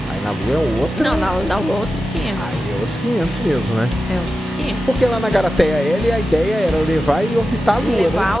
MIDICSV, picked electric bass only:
0, 0, Header, 1, 2, 480
1, 0, Start_track
1, 0, Tempo, 696864
1, 776, Time_signature, 4, 2, 24, 8
1, 5775, End_track
2, 0, Start_track
2, 0, Title_t, "Picked electric bass"
2, 0, Program_c, 0, 34
2, 0, Note_on_c, 0, 31, 109
2, 107, Note_off_c, 0, 31, 0
2, 293, Note_on_c, 0, 35, 102
2, 589, Note_off_c, 0, 35, 0
2, 774, Note_on_c, 0, 23, 89
2, 1069, Note_off_c, 0, 23, 0
2, 1260, Note_on_c, 0, 28, 103
2, 1406, Note_off_c, 0, 28, 0
2, 1494, Note_on_c, 0, 31, 93
2, 1642, Note_off_c, 0, 31, 0
2, 1744, Note_on_c, 0, 33, 102
2, 2036, Note_off_c, 0, 33, 0
2, 2221, Note_on_c, 0, 31, 102
2, 2514, Note_off_c, 0, 31, 0
2, 2700, Note_on_c, 0, 23, 102
2, 2993, Note_off_c, 0, 23, 0
2, 3176, Note_on_c, 0, 30, 101
2, 3323, Note_off_c, 0, 30, 0
2, 3416, Note_on_c, 0, 33, 97
2, 3563, Note_off_c, 0, 33, 0
2, 3656, Note_on_c, 0, 31, 108
2, 3950, Note_off_c, 0, 31, 0
2, 4131, Note_on_c, 0, 35, 92
2, 4427, Note_off_c, 0, 35, 0
2, 4605, Note_on_c, 0, 23, 97
2, 4902, Note_off_c, 0, 23, 0
2, 5096, Note_on_c, 0, 28, 94
2, 5242, Note_off_c, 0, 28, 0
2, 5332, Note_on_c, 0, 31, 101
2, 5479, Note_off_c, 0, 31, 0
2, 5572, Note_on_c, 0, 33, 105
2, 5775, Note_off_c, 0, 33, 0
2, 5775, End_track
0, 0, End_of_file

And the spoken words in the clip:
Aí na Lua é outro. Não, na, na Lua outros 500. Aí é outros 500 mesmo, né? É outros 500. Porque lá na Garateia L a ideia era levar e orbitar a Lua, Levar, né?